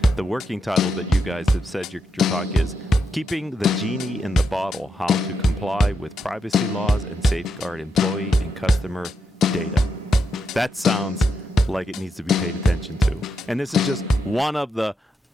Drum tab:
HH |x-x-x-x-x-x-x-x-|x-x-x-x-x-x-x-x-|x-x-x-x-x-x-x-x-|x-x-x-x-x-x-x-x-|
TB |----x-------x---|----x-------x---|----x-------x---|----x-------x---|
SD |----o-------o---|----o-------o---|----o----o--o---|----o----o--o---|
BD |o-----o-o-----o-|o-------o-----o-|o-----o-o-----o-|o-----o-o-----o-|

HH |x-x-x-x-x-x-x-x-|
TB |----x-------x---|
SD |----o----o--o---|
BD |o-----o-o-----o-|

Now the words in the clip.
the working title that you guys have said your, your talk is "Keeping the Genie in the Bottle: How to Comply with Privacy Laws and Safeguard Employee and Customer Data." That sounds like it needs to be paid attention to. And this is just one of the